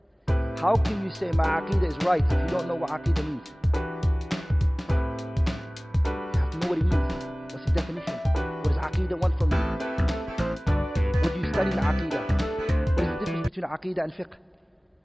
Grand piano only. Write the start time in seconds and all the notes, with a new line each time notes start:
0.28 A2 C4 E4 G4 B4
1.43 G3 D4 F#4 A4 B4
2.29 C3 D4 E4 G4 B4
3.74 E3 D4 F#4 G4 B4
4.89 A2 C4 E4 G4 B4
6.05 G3 D4 F#4 A4 B4
6.90 C3 D4 E4 G4 B4
7.97 D5
8.07 E5
8.25 G5
8.35 E3 D4 F#4 G4 B4
9.51 C4 E4 G4 B4
9.80 C4 E4 G4 B4
10.67 D4 F#4 A4 B4
11.53 D4 E4 G4 A4
11.61 B4
12.11 D4 E4 G4 B4
12.97 D4 F#4 G4 A4
13.05 B4